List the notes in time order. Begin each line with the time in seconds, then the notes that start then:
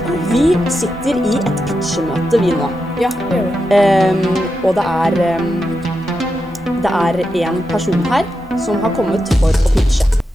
Already playing: E3 B3
0.08 E3
0.31 E3
0.54 F3
0.66 C4
1.12 B3
1.35 G3
1.46 D3
1.69 G3
1.92 E3
2.16 E3
2.39 F3
2.51 C4
2.97 B3
3.20 G3
3.31 F3
3.54 G3
3.77 E3
4.00 E3
4.23 F3
4.36 C4
4.82 B3
5.05 G3
5.16 F3
5.39 G3
5.62 E3
5.85 E3
6.08 F3
6.20 C4
6.66 B3
6.89 G3
7.00 F3
7.23 G3
7.46 E3
7.69 E3
7.92 F3
8.05 C4
8.39 swell
8.51 B3
8.74 G3
8.85 F3
9.08 G3
9.31 E3 B3, kick, snare, closed hi-hat, crash, sub drop, shaker
9.43 snare, closed hi-hat
9.54 E1 E3, cross-stick, open hi-hat, shaker
9.66 E1, closed hi-hat
9.77 E3, kick, snare, closed hi-hat, shaker
9.89 snare, closed hi-hat
10.00 E1, open hi-hat, shaker
10.12 E1, cross-stick, closed hi-hat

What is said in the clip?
Vi sitter i et pitchemøte, vi nå. Ja, det gjør vi. Ehm, og det er ehm, Det er en person her som har kommet for å pitche.